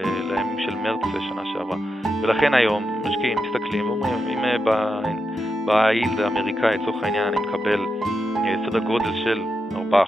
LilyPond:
<<
  \new Staff \with { instrumentName = "Felt piano" } { \time 6/8 \key a \minor \tempo 4. = 60 c'''8 a''4 b''4 r8 | a''8 a''4 gis''8 b''4 | a''8 gis''4 a''4 r8 | a''8 a''4 gis''8 b''4 |
c'''8 gis''4 a''4 r8 | }
  \new Staff \with { instrumentName = "Steel-string acoustic guitar" } { \time 6/8 \key a \minor << { <b c' e'>4 b8 <g d' g'>4 g8 | <a d' e'>4 a8 <gis d' gis'>4 gis8 | <a c' e'>4 a4 e'8 c'8 | <b c' e'>4 b8 <gis b gis'>4 gis8 |
<a c' e'>4 a8 <a d' f'>4 a8 | } \\ { a,4 r8 e,4 r8 | f,4 r8 e,4 r8 | a,4 r8 e4 r8 | a,4 r8 gis,4 r8 |
a,4 r8 f,4 r8 | } >> }
>>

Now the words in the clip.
לימים של מרץ שנה שעברה. ולכן היום משקיעים מסתכלים ואומרים, אם באילד האמריקאי, לצורך העניין, אני מקבל אה, סדר גודל של 4%,